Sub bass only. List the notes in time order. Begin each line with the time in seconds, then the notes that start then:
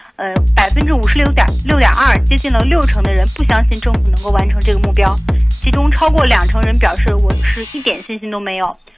0.47 A1
0.70 A1
1.03 A1
1.15 A1
1.37 A1
1.59 A1
1.82 A1
2.04 A1
2.27 A1
2.49 A1
2.82 A1
2.94 A1
3.16 A1
3.38 A1
3.61 A1
3.83 A1
4.06 A1
4.28 A1
4.61 A1
4.73 A1
4.95 A1
5.18 A1
5.40 A1
5.62 A1
5.85 A1
6.07 A1
6.41 A1
6.52 A1
6.74 A1
6.97 A1
7.19 A1
7.30 A1